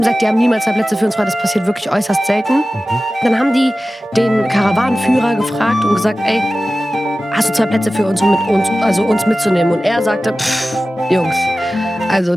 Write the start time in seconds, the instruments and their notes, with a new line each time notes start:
0.01 charango E4 G4 C5 E5 G5, quena G5
0.16 charango E4 C5
0.28 charango E4 C5 E5 G5
0.36 quena A5
0.41 charango E4 G4 C5 E5 G5
0.54 charango E4 C5 E5 G5, quena G5
0.66 charango E4 C5 G5
0.79 charango E4 C5 E5 G5, quena E5
0.93 charango E4 G4 C5 E5 G5
1.05 charango A4 D5 F5, quena F5
1.18 charango D5 F5
1.30 charango A4 D5 F5
1.43 charango A4 D5 F5
1.56 charango A4 D5 F5
1.69 charango D5 F5
1.81 charango A4 D5 F5
1.95 charango A4 D5 F5
2.08 charango G4 A#4 D5 G5 A#5, quena G5
2.21 charango A#4 D5 A#5
2.34 charango A#4 D5 G5 A#5
2.45 charango G4 A#4 D5 G5 A#5, quena A5
2.60 charango A#4 D5 G5 A#5
2.73 charango A#4 D5 A#5
2.85 charango A#4 D5 G5 A#5, quena A#5
2.98 charango G4 A#4 D5 G5 A#5
3.10 charango A#4 D5 F5, quena G5
3.23 charango D5 F5
3.35 charango A#4 D5 F5
3.39 quena F5
3.48 charango A#4 D5 F5
3.61 charango A#4 D5 F5
3.75 charango D5 F5
3.87 charango A#4 D5 F5
4.01 charango A#4 D5 F5
4.12 nylon-string guitar C3, charango E4 G4 C5 E5 G5, quena E5
4.28 charango E4 C5 G5
4.37 nylon-string guitar C4 E4 G4, charango E4 E5
4.41 charango C5 G5
4.46 quena G5
4.52 charango E4 G4 C5 E5 G5
4.63 nylon-string guitar G2, charango E4 C5 E5 G5
4.77 charango E4 C5 G5
4.88 nylon-string guitar C4 E4 G4, charango E4 C5 E5 G5, quena A5
5.03 charango E4 G4 C5 E5 G5
5.14 nylon-string guitar D3, charango A4 D5 F5
5.29 charango F5
5.39 nylon-string guitar D4 F4 A4, charango A4 D5 F5, quena C6
5.53 charango A4 D5 F5
5.65 nylon-string guitar A2, charango A4 D5 F5, quena D6
5.78 charango D5 F5
5.91 nylon-string guitar D4 F4 A4, charango A4 D5 F5
6.04 charango A4 D5 F5
6.17 nylon-string guitar G2, charango G4 A#4 D5 G5 A#5, quena G5
6.28 charango A#4 D5 A#5
6.42 nylon-string guitar D4 G4 A#4, charango A#4 D5 G5 A#5
6.51 charango A#4 D5 G5 A#5, quena A5 A#5
6.56 charango G4
6.67 nylon-string guitar D3, charango A#4 D5 G5 A#5
6.79 charango A#4 D5 A#5
6.93 nylon-string guitar D4 G4 A#4, charango A#4 D5 G5 A#5, quena G5
7.05 charango G4 A#4 D5 G5 A#5
7.18 nylon-string guitar D3, charango A4 D5 F5, quena F5
7.31 charango D5 F5
7.43 nylon-string guitar D4 F4 A4, charango A4 D5 F5
7.56 charango A4 D5 F5
7.69 nylon-string guitar A2, charango A4 D5 F5
7.83 charango D5 F5
7.94 nylon-string guitar D4 F4 A4, charango A4 D5 F5, quena A5
8.07 charango A4 D5 F5
8.20 nylon-string guitar G2, charango G4 A#4 D5 G5 A#5, quena A#5
8.33 charango A#4 D5 A#5
8.45 nylon-string guitar G3, charango A#4 D5 G5 A#5, quena A5
8.49 quena G5
8.59 charango G4 A#4 D5 G5 A#5
8.70 nylon-string guitar A#3, charango A#4 D5 G5 A#5
8.83 charango A#4 D5 A#5
8.96 nylon-string guitar G3, charango A#4 D5 G5 A#5
9.07 charango G4 A#4 D5 G5 A#5, quena G5
9.12 quena F5
9.20 nylon-string guitar D3, charango A4 D5 F5
9.34 charango D5 F5
9.46 nylon-string guitar F4, charango A4 D5 F5
9.59 charango A4 D5 F5
9.70 nylon-string guitar A4 F5, charango A4 D5 F5
9.85 charango D5 F5
9.97 nylon-string guitar F4 C5, charango A4 D5 F5
10.09 charango A4 D5 F5
10.22 nylon-string guitar C3, charango E4 G4 C5 E5 G5
10.35 charango E4 C5 G5
10.47 nylon-string guitar C4, charango E4 C5 E5 G5
10.60 charango E4 G4 C5 E5 G5
10.72 nylon-string guitar E4, charango E4 C5 E5 G5
10.85 charango E4 C5 G5
10.96 nylon-string guitar C4, charango E4 C5 E5 G5, quena A5
11.09 charango E4 G4 C5 E5 G5
11.22 nylon-string guitar F2, charango A4 C5 F5, quena G5
11.36 charango C5
11.47 nylon-string guitar F3, charango A4 C5 F5
11.58 charango A4 C5 F5, quena F5
11.72 nylon-string guitar A3, charango A4 C5 F5, quena A5
11.85 charango C5 F5
11.97 nylon-string guitar F3, charango A4 C5 F5, quena A#5
12.03 quena A5
12.11 charango A4 C5 F5